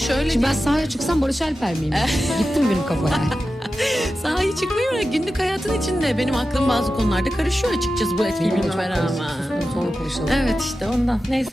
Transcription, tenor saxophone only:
0.00 A#3
2.29 E4
2.42 D4
2.63 C4
2.77 C#4
2.88 B3
3.00 C#4
3.10 D#4
3.30 B3
3.43 A3
3.63 G#3
3.74 A3
3.96 F#3
4.08 G#3
4.28 B3
4.39 D#4
4.58 F#4
4.70 G#4
5.69 D#4
6.03 D4
6.55 C#4
7.00 F4
7.34 G4
7.67 F4
8.18 E4
8.64 G4
9.50 D4
9.63 C4
9.84 A#3
9.96 B3
10.15 C4
10.27 D4
10.47 E4
10.60 D#4

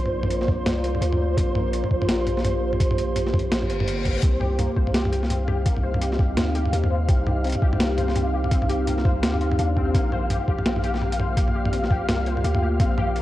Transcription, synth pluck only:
4.22 C4
4.40 G4
4.58 A#3
4.76 C5
4.94 G4
5.12 G4
5.30 C4
5.47 G4
5.66 A#3
5.83 C5
6.01 G4
6.19 G4
6.37 C4
6.55 G4
6.73 A#3
6.90 C5
7.09 G4
7.27 G4
7.45 C4
7.62 G4
7.80 A#3
7.98 C5
8.16 G4
8.34 G4
8.51 C4
8.69 G4
8.87 A#3
9.05 C5
9.23 G4
9.41 C4
9.59 D4
9.77 C4
9.95 A#3
10.13 C5
10.30 G4
10.49 G4
10.66 C4
10.84 G4
11.02 A#3
11.20 C5
11.37 G4
11.55 G4
11.73 C4
11.91 G4
12.09 A#3
12.27 C5
12.45 G4
12.63 G4
12.80 C4
12.98 G4
13.16 A#3

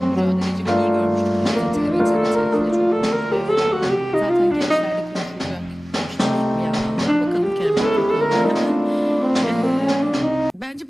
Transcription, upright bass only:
Already playing: F#2
0.65 G2
1.45 F2
2.24 D#2
2.52 D2
2.78 A#1
3.04 D2
3.83 C2
4.61 A#1
5.40 F1
6.20 C2
6.98 A#1
7.51 muted upright bass stroke
7.76 D2
8.56 A1
9.35 A#1
10.14 C2

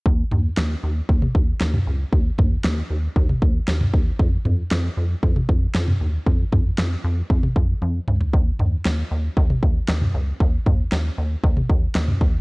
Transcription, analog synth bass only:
0.06 D#2
0.32 D#2
0.58 D#2
0.83 D#2
1.09 D#2
1.35 D#2
1.61 D#2
1.87 C#2
2.13 D#2
2.39 D#2
2.64 D#2
2.90 D#2
3.16 D#2
3.42 D#2
3.68 D#2
3.94 D#2
4.20 F2
4.45 F2
4.71 F2
4.97 F2
5.23 F2
5.49 F2
5.75 F2
6.01 D#2
6.27 F2
6.53 F2
6.78 F2
7.04 F2
7.30 F2
7.56 F2
7.82 F2
8.08 C#2
8.34 D#2
8.59 D#2
8.85 D#2
9.11 D#2
9.37 D#2
9.63 D#2
9.89 D#2
10.14 C#2
10.40 D#2
10.66 D#2
10.92 D#2
11.18 D#2
11.44 D#2
11.70 D#2
11.95 D#2
12.21 D#2

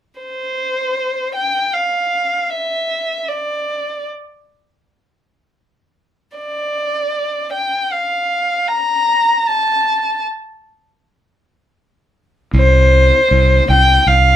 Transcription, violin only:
0.21 C5
1.35 G5
1.73 F5
2.50 E5
3.28 D5
6.37 D5
7.53 G5
7.91 F5
8.68 A#5
9.47 A5
12.56 C5
13.71 G5
14.07 F5

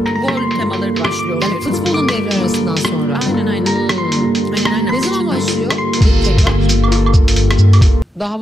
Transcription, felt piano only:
Already playing: G2 A#3 F4 A4
0.55 G2 A#3
0.61 F4 A4
1.70 G2 A#3 F4
1.74 A4
1.82 G2 A#3
1.87 F4 A4
2.35 G2 A#3
2.41 F4 A4
3.26 G2 A#3
3.32 F4 A4
4.16 G2 A#3
4.22 F4 A4
5.31 G2 A#3 F4
5.35 A4
5.43 G2 A#3
5.48 F4 A4
5.97 A#3 F4
6.05 A4
6.88 A#3 F4
6.96 A4
7.78 A#3 F4
7.86 A4

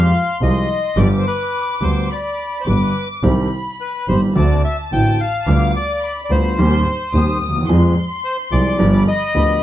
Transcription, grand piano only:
0.41 C2 C3 F3 G#3 C4 G4
0.97 G1 G2 D3 G3 B3 G4
1.81 D2 D3 G3 B3 G4
2.66 G1 G2 D3 G3 B3 G4
3.23 C2 C3 D#3 G3 C4 G4
4.08 G1 G2 D#3 G3 C4 G4
4.35 D2 D3 A3 C4 F#4
4.92 A1 A2 D3 A3 C4 F#4
5.48 D2 D3 G3 B3 F4
6.30 D2 D3 G3 B3 F4
6.58 D#2 D#3 G3 C4 G4
7.14 D#2 D#3 G3 C4 G4
7.49 D2
7.56 D#2
7.62 E2
7.69 F2 F3 G#3 C4 G#4
8.52 C2 C3 F3 G#3 C4 G#4
8.79 G1 G2 F3 B3 D4 G4
9.34 D2 D3 F3 B3 D4 G4

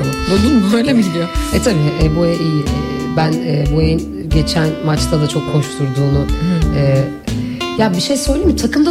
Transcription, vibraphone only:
Already playing: C4
0.36 B3
0.69 C4
1.35 D4
2.01 D4
2.67 B3
3.00 B3
3.66 D4
4.32 C4
4.98 B3
5.31 C4
5.97 D4
6.62 D4
7.28 B3
7.61 C4
8.26 D4

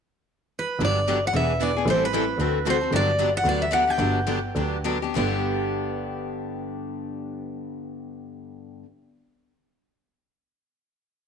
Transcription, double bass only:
0.79 G1
1.33 E1
1.85 A1
2.38 D2
2.91 G1
3.44 D2
3.98 G1
4.55 D2
5.16 G1

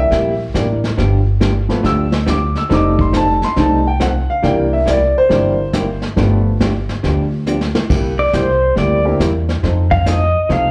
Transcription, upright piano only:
0.00 E5
0.55 E3 A#3 D4
1.69 F3 A3 B3
1.86 E6
2.30 D6
2.58 E6
2.71 G3 A3 D#4 D6
3.01 C6
3.17 A5
3.44 C6
3.58 G3 A3 D#4 A5
3.87 G5
4.02 F#5
4.30 F5
4.43 E3 A#3 D4 G5
4.73 E5
4.89 D5
5.18 C5
5.30 E3 A#3 D4
6.16 F3 A3 B3
9.05 A#3 C4 D4 E4 G4

